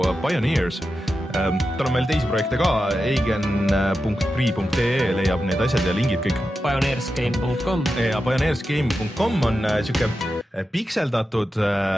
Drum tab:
HH |xxxxxxxx|xxxxxxxx|xxxxxxxx|xxxxxxxx|
SD |--------|--------|--o---o-|--o---o-|
BD |o-o-o-o-|o-o-o-o-|o-o-o-o-|o-o-o-o-|

HH |xxxxxxxx|
SD |--o---o-|
BD |o-o-o-o-|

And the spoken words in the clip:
Pioneers tal on veel teisi projekte ka, eigen.pri.ee leiab need asjad ja lingid kõik. Pioneersgame.com. ja pioneersgame.com on äh, sihuke äh, pikseldatud äh,